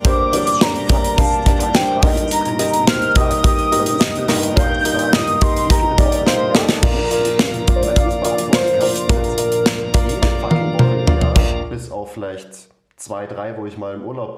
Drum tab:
CC |----------------|----------------|----------------|x---------------|
HH |x-xx-xxxx-xx--ox|xxxx-xxxxxxx-xox|x-xx-xxxx-xx----|--xx-xxxxxxx-xox|
SD |----o-------o---|----o-------o-o-|----o-------o-oo|----o-------o---|
T1 |----------------|----------------|----------------|----------------|
T2 |----------------|----------------|----------------|----------------|
FT |----------------|----------------|----------------|----------------|
BD |o-----o-o-o---o-|------o-o-------|o-----o-o-o-----|o-----o-o-------|

CC |----------------|x---------------|
HH |xxxx--xx--------|----------------|
SD |----o---o-------|----------------|
T1 |----------o-----|----------------|
T2 |------------o---|----------------|
FT |--------------oo|----------------|
BD |o-----o-o-------|o---------------|